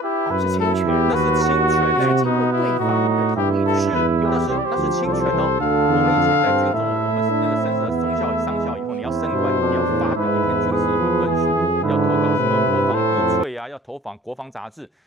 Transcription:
X:1
M:4/4
L:1/16
Q:1/4=108
K:Em
V:1 name="Trumpet"
G2 B2 A2 G2 B2 F6 | ^D2 E2 F2 F2 G2 A2 B2 G2 | [K:Am] c/2 d/2 c3 c/2 d/2 c3 f8 | e8 e6 z2 |
c8 B4 B4 | ^G4 B8 c4 |]
V:2 name="Flugelhorn"
E2 z2 E4 F8 | B,4 ^D4 E8 | [K:Am] G4 A12 | E8 E6 z2 |
E4 D4 E4 ^G4 | ^G4 E4 E4 A4 |]
V:3 name="Trombone" clef=bass
z16 | z16 | [K:Am] G,2 F,4 E,2 D,6 C2 | A,4 D2 C2 B,2 A,2 ^G,2 B,2 |
C2 B,,4 A,,2 ^G,,6 F,2 | E,4 D,4 C,4 A,,4 |]
V:4 name="Bass trombone" clef=bass
z2 F,,4 E,,2 ^D,,6 C,2 | B,,4 A,,4 G,,4 E,,4 | [K:Am] C,,2 D,,2 C,,2 C,,2 D,,2 E,,2 F,,2 G,,2 | A,,8 E,,6 z2 |
E,,2 G,,2 F,,2 E,,2 ^G,,2 E,,6 | E,,2 F,,2 ^G,,2 G,,2 A,,2 =G,,2 A,,2 F,,2 |]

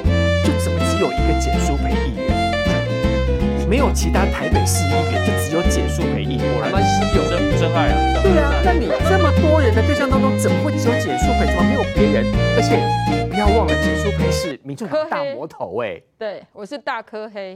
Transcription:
X:1
M:3/4
L:1/16
Q:"Swing" 1/4=161
K:F
V:1 name="Violin"
d4 c4 e2 f2- | f8 B2 c2 | f2 d4 c4 =B2- | =B2 z4 z3/2 c/2 _d2 _e2 |
_a2 f4 _e4 d2- | d2 z6 c2 d2 | g2 e4 d2 c2 d2 | g2 e4 d2 B2 c2 |
d2 c4 A2 d2 c2- | c8 _e2 _g2 | [K:Db] f2 e4 d2 c2 c2 | =d2 f2 a4 f2 g2 |
f2 e4 d2 c2 d2 |]
V:2 name="Steel-string acoustic guitar"
[F,A,CEA]2 z2 [F,A,CEA] z [CEA]2 [F,A,CEA] z [CEA]2 | [F,A,CEA]2 z2 [F,A,CEA] z [CEA]2 [F,A,CEA] z [CEA]2 | [F,A,CEA]2 z2 [F,A,CEA] z [CEA]2 [F,A,CEA] z [CEA]2 | [_D,_A,_CF_A]2 z2 [D,A,CFA] z [CFA]2 [D,A,CFA] z [CFA]2 |
[_D,F,B,_D_G]2 z2 [D,F,B,DG] z [B,DG]2 [D,F,B,DG] z [B,DG]2 | [D,A,C^FA]2 z2 [D,A,CFA] z [CFA]2 [D,A,CFA] z [CFA]2 | [D,F,B,DG]2 z2 [D,F,B,DG] z [B,DG]2 [D,F,B,DG] z [B,DG]2 | [C,G,B,EG]2 z2 [C,G,B,EG] z [B,EG]2 [C,G,B,EG] z [B,EG]2 |
[F,A,CEA]2 z2 [F,A,CEA] z [CEA]2 [F,A,CEA] z [CEA]2 | [_E,_G,C_E_A]2 z2 [E,G,CEA] z [CEA]2 [E,G,CEA] z [CEA]2 | [K:Db] [D,A,CFA]2 [CFA]2 [D,A,CFA] z3 [D,A,CFA] z3 | [=D,F,B,=DA]2 [B,DA]2 [D,F,B,DA] z3 [D,F,B,DA] z3 |
[E,G,DEB]2 [DEB]2 [E,G,DEB] z3 [E,G,DEB] z3 |]
V:3 name="Steel-string acoustic guitar"
[F,CEA]2 z2 [F,CEA] z3 [F,CEA] z3 | [F,CEA]2 z2 [F,CEA] z3 [F,CEA] z3 | [F,CEA]2 z2 [F,CEA] z3 [F,CEA] z3 | [_D,_A,_CF_A]2 z2 [D,A,CFA] z3 [D,A,CFA] z3 |
[_G,_DFB]2 z2 [G,DFB] z3 [G,DFB] z3 | [D,A,C^FA]2 z2 [D,A,CFA] z3 [D,A,CFA] z3 | [D,F,B,DG]2 z2 [D,F,B,DG] z3 [D,F,B,DG] z3 | [C,G,B,EG]2 z2 [C,G,B,EG] z3 [C,G,B,EG] z3 |
[F,CEA]2 z2 [F,CEA] z3 [F,CEA] z3 | [_E,_G,C_E_A]2 z2 [E,G,CEA] z3 [E,G,CEA] z3 | [K:Db] [D,A,CFA]2 z2 [D,A,CFA] z3 [D,A,CFA] z3 | [F,A,=DFB]2 z2 [F,A,DFB] z3 [F,A,DFB] z3 |
[E,G,DEB]2 z2 [E,G,DEB] z3 [E,G,DEB] z3 |]
V:4 name="Upright bass" clef=bass
F,,12 | C,,12 | F,,,4 B,,,4 C,,4 | _D,,12 |
_G,,12 | D,,12 | G,,,4 A,,,4 B,,,4 | C,,12 |
F,,12 | _A,,12 | [K:Db] D,,4 G,,,4 A,,,4 | B,,,12 |
E,,12 |]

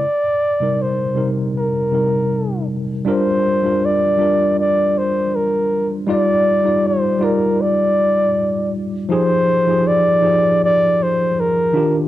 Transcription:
X:1
M:4/4
L:1/16
Q:"Swing 16ths" 1/4=79
K:Fdor
V:1 name="Flugelhorn"
d4 c2 z2 B6 z2 | c4 d4 d2 c2 B3 z | d4 c2 B2 d6 z2 | c4 d4 d2 c2 B3 z |]
V:2 name="Tine electric piano"
z3 [C,G,EB]2 z [C,G,EB]3 z [C,G,EB]4 z2 | [G,DFB]2 z [G,DFB]2 z [G,DFB]6 z4 | [G,EFd]2 z [G,EFd]2 z [G,EFd]6 z4 | [F,EGA]2 z [F,EGA]2 z [F,EGA]6 z2 [E,DFG]2 |]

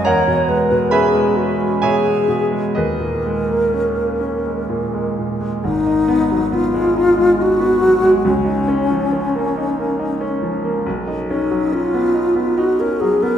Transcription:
X:1
M:3/4
L:1/16
Q:1/4=68
K:G#m
V:1 name="Alto flute"
c2 B2 G2 F2 G2 z2 | A8- A2 z2 | D4 ^E4 F4 | C12 |
z2 D2 ^E4 F A G A |]
V:2 name="Grand piano"
[Adfa]4 [Begb]4 [Gceg]4 | [GBd]8 z4 | z12 | z12 |
z12 |]
V:3 name="Grand piano"
E,, B,, G, B,, C G, C G, B,, G, B,, G, | D,, A,, G, A, C A, C G, A,, G, A,, G, | G,,, D B, F, B, G, D G, D B, F, G, | C,, D C ^E, C A, D A, D C E, A, |
B,,, D C F, C B, D B, D C F, B, |]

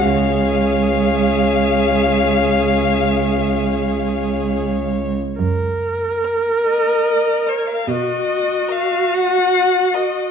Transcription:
X:1
M:12/8
L:1/16
Q:3/8=46
K:C#mix
V:1 name="Violin"
e16- e6 z2 | z6 d4 c e d4 e2 f4 d2 |]
V:2 name="Violin"
c16- c6- c z | z4 A2 z4 A2 z4 A2 z4 A2 |]
V:3 name="Viola"
G16- G4- G z3 | A12 F12 |]
V:4 name="Cello" clef=bass
C,,16- C,,6- C,, z | F,,6 z6 B,,6 z6 |]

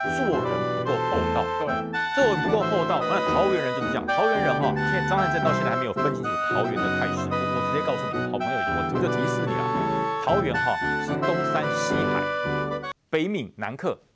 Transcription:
X:1
M:4/4
L:1/16
Q:1/4=111
K:Em
V:1 name="Bandoneon"
[eg]2 [ce] [Bd]3 [Ac]6 [eg]2 [fa]2- | [fa]2 [df] [ce]3 [B^d]6 [df]2 [=dg]2- | [dg]2 [gb] [fa]3 [eg]2 [ce]2 [ce]2 [ce]2 [^df]2- | [^df] [eg] [df]3 [ce] [Bd]6 [df]2 [eg]2- |
[eg]2 [ce] [Bd]3 [A^c]6 [eg]2 [fa]2- | [fa]2 [df] [ce]3 [Bd]8 [Bd] [^cf] |]
V:2 name="Grand piano" clef=bass
[E,,E,B,DG]2 [B,,,B,,E,B,DG]6 [E,,E,A,CA]2 z2 [E,,E,A,CA]2 z2 | [D,,D,E,A,DF]2 [A,,,A,,E,A,DF]6 [^D,,^D,A,B,F]2 z2 [D,,D,A,B,F]2 z2 | [D,,D,A,B,G]2 [D,,D,A,B,G]6 [C,,C,E,G,CG]2 z2 [G,,,G,,E,G,CG]2 z2 | [B,,,B,,^D,F,B,F]2 [F,,,F,,D,F,B,F]8- [F,,,F,,D,F,B,F]2 [B,,,B,,D,F,B,F]2 z2 |
[E,,D,E,G,B,E]2 [B,,,B,,D,G,B,E]6 [A,,,A,,^C,G,A,E]2 z2 [E,,,E,,C,G,A,E]2 z2 | [D,,D,A,CF]2 [A,,,A,,D,A,CF]6 [G,,,G,,D,G,B,F]2 z2 [D,,D,G,B,F]2 z2 |]
V:3 name="Double bass" clef=bass
E,,2 B,,,6 E,,2 z2 E,,2 z2 | D,,2 A,,,6 ^D,,2 z2 D,,2 z2 | D,,2 D,,6 C,,2 z2 G,,,2 z2 | B,,,2 F,,,8- F,,,2 B,,,2 z2 |
E,,2 B,,,6 A,,,2 z2 E,,,2 z2 | D,,2 A,,,6 G,,,2 z2 D,,2 z2 |]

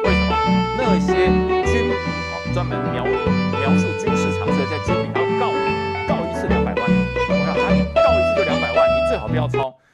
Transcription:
X:1
M:4/4
L:1/16
Q:"Swing" 1/4=150
K:D
V:1 name="Electric slide guitar"
z16 | z16 | z16 | z8 a2 f2 e3 z |
z16 | z16 |]
V:2 name="Fiddle"
d2 A6 A2 F4 F2 | B2 d8 z3 z/2 B/2 B2 | d2 B6 B4 d4 | c2 A12 z2 |
A2 B4 B2 d2 B2 d2 e2- | e2 d2 d2 e4 z4 ^G2 |]
V:3 name="Hollow-body jazz guitar"
B2 A6 A2 F4 F2 | G2 B8 z3 z/2 G/2 A2 | B2 A6 A4 B4 | A2 G12 z2 |
A2 B4 B2 d2 B2 d2 e2- | e2 d2 d2 e4 z4 ^G2 |]
V:4 name="Steel-string acoustic guitar"
[D,F,A,DF]2 z2 [D,F,A,DF]2 z2 [D,F,A,DF]2 z2 [D,F,A,DF]2 z2 | [E,B,DG]2 z2 [E,B,DG]2 z2 [E,B,DG]2 z2 [E,B,DG]2 z2 | [D,F,B,DG]2 z2 [D,F,B,DG]2 z2 [D,F,B,DG]2 z2 [D,F,B,DG]2 z2 | [C,E,A,CG]2 z2 [C,E,A,CG]2 z2 [C,E,A,CG]2 z2 [C,E,A,CG]2 z2 |
[D,F,A,DFB]2 z2 [D,F,A,DFB]2 z2 [D,F,A,DFB]2 z2 [D,F,A,DFB]2 z2 | [E,B,D^G]2 z2 [E,B,DG]2 z2 [E,B,DG]2 z2 [E,B,DG]2 z2 |]
V:5 name="Upright piano"
z8 z2 [F,A,DF]6 | z8 z2 [G,B,DE]6 | z16 | z6 [G,A,CE]2 z6 [F,A,B,C]2 |
z8 z2 [F,A,B,D]2 z4 | z16 |]
V:6 name="Upright bass" clef=bass
D,,4 B,,,4 C,,4 D,,4 | E,,8 B,,,8 | G,,8 F,,4 G,,4 | A,,8 F,,4 E,,4 |
D,,4 B,,,4 C,,4 D,,4 | E,,8 C,,4 B,,,4 |]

